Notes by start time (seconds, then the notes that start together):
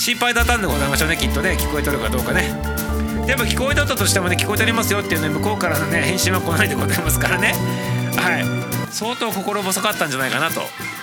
0.38 D2 A3 D4 A4 D5 F5, taiko
0.67 D2 A5
0.94 D2
1.22 D2 B5
1.50 D2
1.64 taiko
1.78 D2
2.05 D2 A5
2.33 D2 G5
2.61 D2
2.88 D2 F5 D6
3.16 D2 A4 A5
3.44 D2
3.71 G2 B3 D4 G4 D5 G5, taiko
4.00 G2
4.27 G2 F5
4.55 G2 C6
4.84 G2
5.12 G2
5.38 G2 B5
5.65 G2 D5
5.95 G2
6.21 G2 G5
6.50 G2 G5
6.79 G2
7.05 B2 F#3 B3 D4 D5 D6, taiko
7.32 B2 A5 B5
7.60 B2
7.89 B2 D6
8.17 B2
8.45 B2 F6
8.73 B2 B5